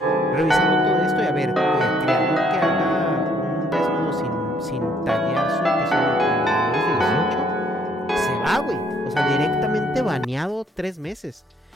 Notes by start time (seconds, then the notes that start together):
Already playing: C4 A4 G#5
0.50 D#3 F#5
1.56 C4 A4 D#5
1.81 F#5
2.08 E5
2.36 D#5
2.62 E3 C#5
3.72 B3 G#4 B4
4.81 E3
5.09 C#5
5.37 D5
5.65 E5
5.91 B3 G#4 F#5
6.20 G#5
6.47 A5
6.74 G#5
7.00 F#3 F#5
8.09 A3 F#4 G#5
9.16 D3 F#5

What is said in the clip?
revisando todo esto y a ver, eh, creador que haga un desnudo sin, sin taguear su episodio como mayores de Ujú. 18, se va, güey. O sea, directamente baneado tres meses.